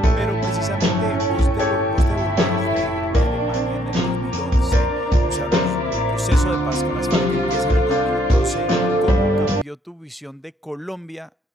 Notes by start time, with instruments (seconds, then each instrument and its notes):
Already playing: steel-string acoustic guitar D4 G4 A4, ambient pad A5
0.03 fretless electric bass A1, steel-string acoustic guitar A2, grand piano A3, cello section E4, ambient pad G5 C#6, kick, closed hi-hat
0.42 steel-string acoustic guitar C#4, closed hi-hat
0.62 fretless electric bass G1
0.80 steel-string acoustic guitar C#4 E4 A4, cello section C#4, snare, closed hi-hat
1.20 closed hi-hat
1.39 kick, closed hi-hat
1.58 cello section C#4, grand piano G4 A4 C#5, closed hi-hat
1.97 fretless electric bass G1, cello section E4, steel-string acoustic guitar E4, kick, closed hi-hat
2.17 closed hi-hat
2.37 steel-string acoustic guitar C#4 E4 A4, grand piano G4 A4 C#5, snare, closed hi-hat
2.76 fretless electric bass F1, closed hi-hat
3.14 fretless electric bass A#1, grand piano A#3, cello section D4, ambient pad C5 A#5 D6, kick, closed hi-hat
3.54 steel-string acoustic guitar C4, closed hi-hat
3.86 cello section D4
3.93 steel-string acoustic guitar C4 F4 A#4, cello section C4, snare, closed hi-hat
4.33 fretless electric bass F2, cello section A#3, closed hi-hat
4.52 kick, closed hi-hat
4.66 cello section C#4
4.72 cello section D4, grand piano A#4 C5 D5, kick, closed hi-hat
5.12 fretless electric bass D2, steel-string acoustic guitar F4, kick, closed hi-hat
5.31 closed hi-hat
5.51 steel-string acoustic guitar C4 A#4, cello section E4, grand piano A#4 C5 D5, snare, closed hi-hat
5.92 fretless electric bass A1, closed hi-hat
6.31 fretless electric bass D2, grand piano D3, steel-string acoustic guitar D3, soft synth lead D4, cello section F4, ambient pad F5, kick, closed hi-hat
6.52 tambourine
6.71 steel-string acoustic guitar C4, soft synth lead F4, closed hi-hat, tambourine
6.93 fretless electric bass C2
7.11 steel-string acoustic guitar C4 F4 A4, snare, closed hi-hat, tambourine
7.15 soft synth lead G4
7.32 tambourine
7.50 soft synth lead A4, closed hi-hat, tambourine
7.70 kick, closed hi-hat
7.90 grand piano C4 D4 F4, closed hi-hat, tambourine
8.30 fretless electric bass A1, steel-string acoustic guitar F4, soft synth lead G4, kick, closed hi-hat, tambourine
8.49 closed hi-hat
8.68 grand piano C4 D4 F4, steel-string acoustic guitar C4 F4 A4, snare, closed hi-hat, tambourine
8.72 soft synth lead A4
8.89 tambourine
9.07 fretless electric bass G1, grand piano G3, steel-string acoustic guitar G3, cello section D4, ambient pad G5 A5, kick, closed hi-hat
9.47 fretless electric bass G1, steel-string acoustic guitar G3, closed hi-hat
9.51 soft synth lead A#4